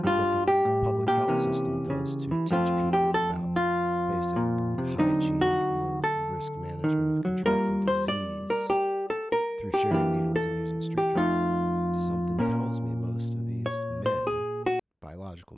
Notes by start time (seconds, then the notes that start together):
0.03 G2 G3 D4 F4
0.48 G4
0.65 A2
1.07 A#2 G4
1.28 C3 E3 A#3 C#4
1.90 C#3
2.31 E3
2.51 F2 F3 A3 C4 F4
2.93 G4
3.14 A4
3.56 F4
4.36 A#2
4.78 C3
4.98 D3 F#3 C4 D#4
5.41 F#4
6.04 A4
6.84 D#3
7.25 F#3
7.46 G3 A#3 F4 A#4
7.88 C5
8.08 D5
8.50 A#4
8.70 G4
9.10 A4
9.32 A#4
9.74 G4
9.91 E3 A#3 D4 G4
10.36 A4
10.98 G4
11.15 F2 A3 D#4 F4
12.39 A#2 A#3 C#4 A#4
13.66 C#5
14.06 C5
14.27 G#4
14.66 F#4